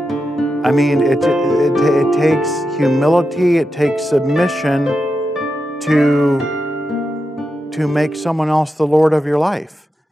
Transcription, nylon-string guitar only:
Already playing: F3 D4 F4 A4
0.09 D3
0.38 D4
0.66 A4
0.95 F4
1.21 F3
1.50 A4
1.76 D4
2.03 F4
2.31 D3 A4
2.84 C4
3.36 D4
3.87 A4
4.38 C4
4.89 A4
5.40 D4
5.91 C4
6.39 D3 G4
6.89 A#3
7.38 D4
7.87 G4

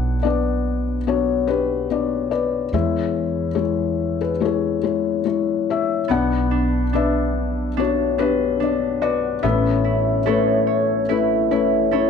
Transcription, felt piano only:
Already playing: B1 B2 B3 D4 D5 F#5
0.23 B3 D4 B4 D5
1.07 B3 D4 F#4 C#5
1.47 B3 D4 G4 B4 C#5
1.90 B3 D4 D5
2.31 B4 D5
2.74 E2 E3 G#3 E4 C#5 E5
3.55 G#3 E4 G#4 C#5
4.21 G#4 B4
4.40 G#3 E4 C#5
4.45 G#4 C#5
4.83 G#3 E4 C#5
5.25 G#3 E4 C#5
5.70 C#5 E5
6.10 B1 B2 B3 D4 D5 F#5
6.95 B3 D4 B4 D5 E5
7.77 B3 D4 F#4 C#5
8.19 B3 D4 G4 B4 C#5
8.62 B3 D4 D5
9.02 B4 D5
9.43 A1 A2 A3 C#4 B4 C#5 E5
10.26 A3 C#4 A4 B4 C#5
11.09 A3 C#4 E4 B4
11.51 A3 C#4 A4 B4 C#5
11.92 A3 C#4 E4

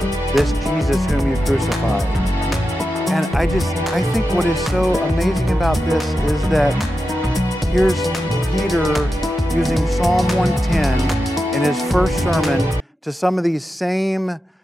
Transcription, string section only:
Already playing: E3 D4 G4 B4
1.19 C#4 F#4 A4
3.33 D4 G4 B4
5.47 D#3 C#4 F#4 B4
7.62 E3 D4 G4
9.77 C#4 F#4 A4
11.91 D4 G4 B4

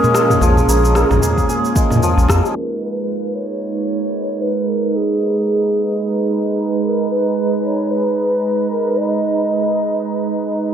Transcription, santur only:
Already playing: F3 G#3 A#3 G#4
0.15 G#3
0.42 F3
0.69 A#3
0.95 A#3
1.22 G#4
1.49 G#4
1.76 G#3
2.03 F3
2.29 A#3

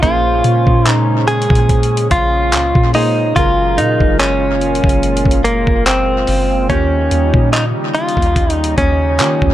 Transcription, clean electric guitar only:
0.03 F4
0.91 D#4
1.28 G#4
2.11 F4
2.95 D#4
3.36 F4
3.78 D#4
4.20 C#4
5.44 A#3
5.86 C4
6.70 C#4
7.53 D#4
7.95 F4
8.52 D#4
8.78 C#4

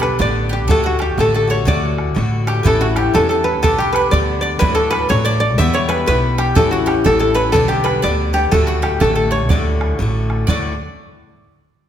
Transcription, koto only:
Already playing: G4 A4
0.03 B4
0.21 D5
0.53 G4
0.71 A4
0.86 F#4
1.01 G4
1.20 A4
1.36 A4
1.51 C#5
1.68 D5
2.47 G4
2.67 A4
2.81 F#4
2.96 G4
3.15 A4
3.29 A4
3.44 B4
3.63 A4
3.78 G4
3.93 B4
4.11 D5
4.41 D5
4.59 B4
4.75 A4
4.90 B4
5.10 C#5
5.25 D5
5.40 D5
5.58 E5
5.74 C#5
5.88 B4
6.07 B4
6.38 G4
6.56 A4
6.71 F#4
6.87 G4
7.06 A4
7.20 A4
7.35 B4
7.52 A4
7.68 G4
7.84 B4
8.03 D5
8.34 G4
8.51 A4
8.67 F#4
8.83 G4
9.01 A4
9.16 A4
9.32 C#5
9.50 D5
10.49 D5

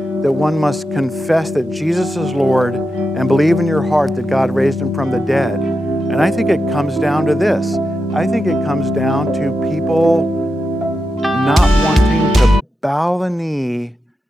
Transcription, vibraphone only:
Already playing: G3 E4 F#4 D5
1.94 G3 E4 F#4 F#5
2.33 G3 E4 F#4 D5
2.93 G3 E4 F#4
2.98 D5
5.02 G3 E4 F#4 F#5
5.41 C4 E4 G4 E5
6.00 C4 E4 G4
6.05 E5
8.10 C4 E4 G4 E5
8.49 C4 E4 G4 E5
9.08 C4 E4 G4
9.13 E5
11.18 C4 E4 G4 E5
11.57 G3 E4 F#4 D5
12.16 G3 E4 F#4
12.20 D5

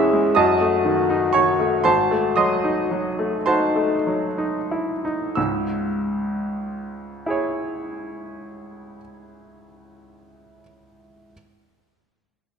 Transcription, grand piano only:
Already playing: E2 E3 G#3 C#4 E5 F#5 C#6 E6 F#6
0.13 G#3
0.35 F#2 D#5 A5 D#6
0.61 A3
0.85 D#3
1.10 D#4
1.33 D#3 C#5 C#6
1.60 A3
1.84 G#1 C5 A5 C6
2.11 A3
2.36 F#3 D#5 C6 D#6
2.64 D#4
2.91 F#3
3.19 A3
3.46 F#4 C5 A5 C6
3.76 A3
4.07 F#3
4.38 D#4
4.71 E4
5.05 D#4
5.35 C#2 G#2 E6
7.26 E4 G#4 C#5

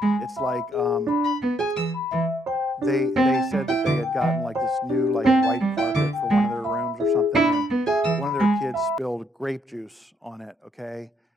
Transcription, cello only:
0.02 G#3
1.42 B3
1.77 E3
2.12 E3
3.16 C4
3.52 G3
3.86 D3
4.21 E3
5.26 C4
5.61 G3
5.95 D3
6.30 G#3
7.35 E4
7.70 B3
8.05 E3
8.40 G#3

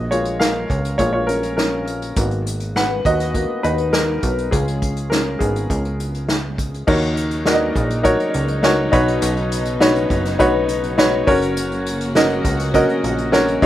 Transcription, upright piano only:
Already playing: F#4 D#5
0.11 G#3 A#3 F4 C#5
0.40 A#4 F5
0.98 G#3 A#3 F4 C#5
1.13 F4 C#5
1.27 C#4 A#4
1.57 C#4 A#4
2.17 A#3 B3 F#4
2.76 B4 F#5
3.06 F#4 D#5
3.35 A#3 B3 F#4
3.63 D#4 B4
3.93 D#4 A#4
4.51 G#3 C#4 F4 G#4
5.10 C#4 A#4
5.39 B3 G#4
6.87 D#3 D#4 F#4 A#4 C#5
7.46 D#4 F#4 A#4 D5
7.54 D#5
8.03 D#4 F#4 A#4 C#5
8.63 D#4 F#4 A#4 C#5
8.92 B2 D#4 F#4 B4 C#5
9.80 D#4 F#4 B4 C#5
10.39 D#4 F#4 B4 C#5
10.98 D#4 F#4 B4 C#5
11.27 C#4 F#4 A#4 C#5
12.15 C#4 F#4 A#4 D#5
12.74 C#4 F#4 A#4 D#5
13.32 C#4 F#4 A#4 C#5
13.62 C#3 D#4

